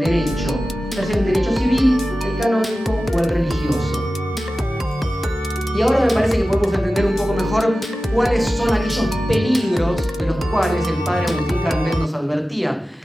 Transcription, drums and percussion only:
0.05 kick, closed hi-hat
0.27 open hi-hat
0.49 closed hi-hat
0.70 closed hi-hat
0.92 snare, closed hi-hat
1.03 cross-stick
1.13 kick, closed hi-hat
1.35 kick, closed hi-hat
1.56 kick
1.78 kick, closed hi-hat
1.99 open hi-hat
2.21 closed hi-hat
2.43 closed hi-hat
2.64 snare, closed hi-hat
2.86 kick, cross-stick, closed hi-hat
3.07 kick, closed hi-hat
3.13 closed hi-hat
3.18 cross-stick, closed hi-hat
3.24 closed hi-hat
3.29 kick
3.51 kick, closed hi-hat
3.72 open hi-hat
3.94 closed hi-hat
4.15 closed hi-hat
4.37 snare, closed hi-hat
4.48 cross-stick
4.59 kick, closed hi-hat
4.80 kick, closed hi-hat
5.02 kick
5.23 kick, closed hi-hat
5.45 closed hi-hat, open hi-hat
5.50 closed hi-hat
5.56 closed hi-hat
5.61 closed hi-hat
5.67 closed hi-hat
5.88 closed hi-hat
6.10 snare, closed hi-hat
6.31 kick, cross-stick, closed hi-hat
6.53 kick, closed hi-hat
6.64 cross-stick, closed hi-hat
6.74 kick
6.96 kick, closed hi-hat
7.17 open hi-hat
7.39 closed hi-hat
7.61 closed hi-hat
7.82 snare, closed hi-hat
7.93 cross-stick
8.04 kick, closed hi-hat
8.26 kick, closed hi-hat
8.47 kick
8.69 kick, closed hi-hat
8.90 open hi-hat
9.12 closed hi-hat
9.33 closed hi-hat
9.55 snare, closed hi-hat
9.77 kick, cross-stick, closed hi-hat
9.98 kick, closed hi-hat
10.04 closed hi-hat
10.09 cross-stick, closed hi-hat
10.14 closed hi-hat
10.20 kick
10.41 kick, closed hi-hat
10.63 open hi-hat
10.85 closed hi-hat
11.06 closed hi-hat
11.27 snare, closed hi-hat
11.39 cross-stick
11.49 kick, closed hi-hat
11.71 kick, closed hi-hat
11.92 kick

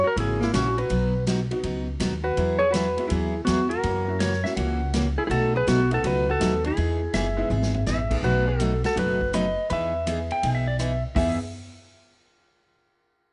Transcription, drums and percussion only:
0.17 ride
0.41 snare
0.54 snare, hi-hat pedal, ride
0.78 ride
0.90 ride
1.27 snare, hi-hat pedal, ride
1.51 ride
1.63 ride
2.00 snare, hi-hat pedal, ride
2.37 ride
2.74 snare, hi-hat pedal, ride
2.98 ride
3.10 ride
3.47 snare, hi-hat pedal, ride
3.71 ride
3.83 ride
4.20 snare, hi-hat pedal, ride
4.33 snare
4.45 snare
4.57 ride
4.94 snare, hi-hat pedal, ride
5.31 ride
5.67 snare, hi-hat pedal, ride
5.91 ride
6.04 ride
6.41 snare, hi-hat pedal, ride
6.64 ride
6.77 ride
7.13 snare, hi-hat pedal, ride
7.62 snare
7.74 floor tom
7.86 snare, hi-hat pedal
8.11 kick, crash
8.60 hi-hat pedal, ride
8.84 snare, ride
8.97 ride
9.21 kick
9.34 cross-stick, hi-hat pedal, ride
9.70 ride
10.07 hi-hat pedal, ride
10.30 ride
10.43 ride
10.79 cross-stick, hi-hat pedal, ride
11.16 kick, floor tom, open hi-hat

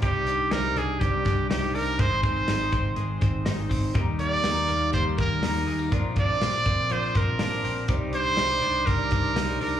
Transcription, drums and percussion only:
0.02 kick, hi-hat pedal, open hi-hat
0.27 hi-hat pedal, open hi-hat
0.51 snare, hi-hat pedal, open hi-hat
0.77 hi-hat pedal, open hi-hat
1.01 kick, hi-hat pedal, open hi-hat
1.25 kick, snare, hi-hat pedal, open hi-hat
1.51 snare, hi-hat pedal, open hi-hat
1.75 hi-hat pedal, open hi-hat
1.99 kick, hi-hat pedal, open hi-hat
2.23 kick, hi-hat pedal, open hi-hat
2.48 snare, hi-hat pedal, open hi-hat
2.72 kick, hi-hat pedal, open hi-hat
2.96 hi-hat pedal, open hi-hat
3.21 kick, hi-hat pedal, open hi-hat
3.46 snare, hi-hat pedal, open hi-hat
3.71 kick, hi-hat pedal, open hi-hat
3.95 kick, hi-hat pedal, open hi-hat
4.19 hi-hat pedal, open hi-hat
4.44 snare, hi-hat pedal, open hi-hat
4.69 hi-hat pedal, open hi-hat
4.93 kick, hi-hat pedal, open hi-hat
5.18 kick, hi-hat pedal, open hi-hat
5.43 snare, hi-hat pedal, open hi-hat
5.68 hi-hat pedal, open hi-hat
5.92 kick, hi-hat pedal, open hi-hat
6.16 kick, hi-hat pedal, open hi-hat
6.42 snare, hi-hat pedal, open hi-hat
6.66 kick, hi-hat pedal, open hi-hat
6.90 hi-hat pedal, open hi-hat
7.15 kick, snare, hi-hat pedal, open hi-hat
7.39 snare, hi-hat pedal, open hi-hat
7.64 hi-hat pedal, open hi-hat
7.88 kick, hi-hat pedal, open hi-hat
8.13 hi-hat pedal, open hi-hat
8.37 snare, hi-hat pedal, open hi-hat
8.62 hi-hat pedal, open hi-hat
8.87 kick, hi-hat pedal, open hi-hat
9.11 kick, hi-hat pedal, open hi-hat
9.36 snare, hi-hat pedal, open hi-hat
9.61 hi-hat pedal, open hi-hat

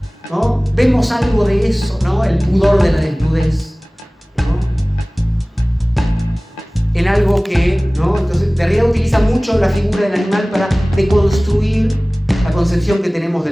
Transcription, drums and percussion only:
0.03 open hi-hat
0.27 closed hi-hat
0.43 closed hi-hat
0.66 closed hi-hat
0.82 closed hi-hat
1.04 closed hi-hat
1.22 kick, cross-stick, closed hi-hat
1.45 closed hi-hat
1.62 closed hi-hat
1.84 closed hi-hat
2.01 closed hi-hat
2.23 closed hi-hat
2.40 closed hi-hat
2.63 cross-stick, closed hi-hat
2.80 kick, cross-stick, closed hi-hat
3.02 closed hi-hat
3.20 open hi-hat
3.43 closed hi-hat
3.60 closed hi-hat
3.82 closed hi-hat
3.98 closed hi-hat
4.21 closed hi-hat
4.38 kick, cross-stick, closed hi-hat
4.62 closed hi-hat
4.78 closed hi-hat
5.01 closed hi-hat
5.17 closed hi-hat
5.40 closed hi-hat
5.58 closed hi-hat
5.80 closed hi-hat
5.97 kick, cross-stick, closed hi-hat
6.19 closed hi-hat
6.37 open hi-hat
6.59 closed hi-hat
6.76 closed hi-hat
6.99 closed hi-hat
7.15 closed hi-hat
7.38 closed hi-hat
7.55 kick, cross-stick, closed hi-hat
7.79 closed hi-hat
7.95 closed hi-hat
8.17 closed hi-hat
8.34 closed hi-hat
8.57 closed hi-hat
8.74 closed hi-hat
8.97 closed hi-hat
9.13 kick, cross-stick, closed hi-hat
9.35 closed hi-hat
9.52 open hi-hat
9.76 closed hi-hat
9.92 snare, closed hi-hat
10.15 snare, closed hi-hat
10.32 snare, closed hi-hat
10.54 snare, closed hi-hat
10.71 kick, snare, closed hi-hat
10.93 closed hi-hat, mid tom
11.10 closed hi-hat, floor tom
11.33 closed hi-hat, floor tom
11.50 closed hi-hat
11.73 closed hi-hat
11.90 closed hi-hat
12.14 closed hi-hat
12.29 kick, snare, closed hi-hat
12.52 closed hi-hat
12.69 open hi-hat
12.92 closed hi-hat

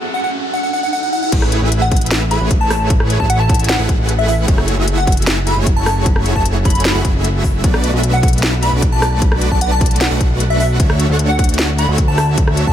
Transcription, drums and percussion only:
1.32 kick, closed hi-hat, crash
1.42 cross-stick
1.52 closed hi-hat
1.72 closed hi-hat
1.92 kick, closed hi-hat
1.96 closed hi-hat
2.01 closed hi-hat
2.06 closed hi-hat
2.11 snare, closed hi-hat
2.31 closed hi-hat
2.51 kick, closed hi-hat
2.70 cross-stick, open hi-hat
2.90 kick, closed hi-hat
3.00 cross-stick
3.10 closed hi-hat
3.20 kick
3.30 closed hi-hat
3.49 kick, closed hi-hat
3.54 closed hi-hat
3.59 closed hi-hat
3.64 closed hi-hat
3.69 snare, closed hi-hat
3.89 kick, closed hi-hat
4.09 closed hi-hat
4.28 open hi-hat
4.48 kick, closed hi-hat
4.58 cross-stick
4.68 closed hi-hat
4.88 closed hi-hat
5.07 kick, closed hi-hat
5.12 closed hi-hat
5.17 closed hi-hat
5.22 closed hi-hat
5.27 snare, closed hi-hat
5.47 closed hi-hat
5.66 kick, closed hi-hat
5.86 cross-stick, open hi-hat
6.06 kick, closed hi-hat
6.16 cross-stick
6.26 closed hi-hat
6.36 kick
6.45 closed hi-hat
6.65 kick, closed hi-hat
6.70 closed hi-hat
6.75 closed hi-hat
6.80 closed hi-hat
6.85 snare, closed hi-hat
7.05 kick, closed hi-hat
7.24 closed hi-hat
7.44 kick, open hi-hat
7.64 kick, closed hi-hat
7.74 cross-stick
7.84 closed hi-hat
8.03 closed hi-hat
8.23 kick, closed hi-hat
8.28 closed hi-hat
8.33 closed hi-hat
8.38 closed hi-hat
8.43 snare, closed hi-hat
8.63 closed hi-hat
8.82 kick, closed hi-hat
9.02 cross-stick, open hi-hat
9.22 kick, closed hi-hat
9.32 cross-stick
9.41 closed hi-hat
9.51 kick
9.61 closed hi-hat
9.81 kick, closed hi-hat
9.86 closed hi-hat
9.91 closed hi-hat
9.96 closed hi-hat
10.01 snare, closed hi-hat
10.20 kick, closed hi-hat
10.40 closed hi-hat
10.60 open hi-hat
10.80 kick, closed hi-hat
10.90 cross-stick
11.00 closed hi-hat
11.19 closed hi-hat
11.39 kick, closed hi-hat
11.44 closed hi-hat
11.49 closed hi-hat
11.54 closed hi-hat
11.59 snare, closed hi-hat
11.78 closed hi-hat
11.98 kick, closed hi-hat
12.18 cross-stick, open hi-hat
12.38 kick, closed hi-hat
12.47 cross-stick
12.57 closed hi-hat
12.67 kick

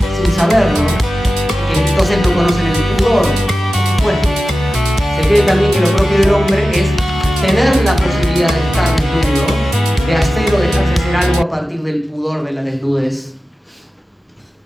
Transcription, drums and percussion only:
0.00 kick, closed hi-hat
0.25 kick, closed hi-hat
0.38 closed hi-hat
0.50 cross-stick, closed hi-hat
0.75 closed hi-hat
0.88 closed hi-hat
1.00 kick, closed hi-hat
1.25 kick, closed hi-hat
1.36 closed hi-hat
1.49 cross-stick, closed hi-hat
1.74 closed hi-hat
1.87 closed hi-hat
1.99 kick, closed hi-hat
2.24 kick, closed hi-hat
2.48 cross-stick, closed hi-hat
2.74 closed hi-hat
2.99 kick, closed hi-hat
3.23 closed hi-hat
3.36 closed hi-hat
3.49 cross-stick, closed hi-hat
3.73 closed hi-hat
3.86 closed hi-hat
3.98 kick, closed hi-hat
4.24 kick, closed hi-hat
4.36 closed hi-hat
4.49 cross-stick, closed hi-hat
4.74 closed hi-hat
4.85 closed hi-hat
4.97 kick, closed hi-hat
5.23 kick, closed hi-hat
5.35 closed hi-hat
5.48 cross-stick, closed hi-hat
5.72 closed hi-hat
5.85 closed hi-hat
5.98 kick, closed hi-hat
6.23 kick, closed hi-hat
6.48 cross-stick, closed hi-hat
6.73 closed hi-hat
6.98 kick, closed hi-hat
7.23 kick, closed hi-hat
7.36 closed hi-hat
7.48 cross-stick, closed hi-hat
7.73 closed hi-hat
7.86 closed hi-hat
7.98 kick, closed hi-hat
8.23 kick, closed hi-hat
8.36 closed hi-hat
8.48 cross-stick, closed hi-hat
8.73 closed hi-hat
8.86 closed hi-hat
8.98 kick, closed hi-hat
9.23 kick, closed hi-hat
9.35 closed hi-hat
9.48 cross-stick, closed hi-hat
9.72 closed hi-hat
9.86 closed hi-hat
9.97 kick, closed hi-hat
10.22 kick, closed hi-hat
10.47 cross-stick, closed hi-hat
10.72 closed hi-hat
10.96 kick, closed hi-hat
11.21 closed hi-hat
11.34 closed hi-hat

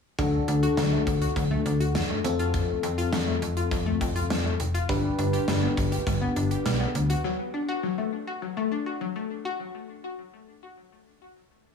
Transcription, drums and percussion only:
0.19 kick, closed hi-hat
0.48 closed hi-hat
0.63 closed hi-hat
0.77 snare, closed hi-hat
1.07 kick, closed hi-hat
1.22 closed hi-hat
1.36 kick, closed hi-hat
1.66 closed hi-hat
1.81 closed hi-hat
1.95 snare, closed hi-hat
2.25 closed hi-hat
2.39 closed hi-hat
2.54 kick, closed hi-hat
2.83 closed hi-hat
2.98 closed hi-hat
3.13 snare, closed hi-hat
3.42 closed hi-hat
3.57 closed hi-hat
3.71 kick, closed hi-hat
4.01 kick, closed hi-hat
4.16 closed hi-hat
4.30 snare, closed hi-hat
4.60 closed hi-hat
4.75 closed hi-hat
4.89 kick, closed hi-hat
5.19 closed hi-hat
5.34 closed hi-hat
5.48 snare, closed hi-hat
5.77 kick, closed hi-hat
5.92 closed hi-hat
6.07 kick, closed hi-hat
6.36 closed hi-hat
6.51 closed hi-hat
6.66 snare, closed hi-hat
6.95 closed hi-hat
7.10 closed hi-hat

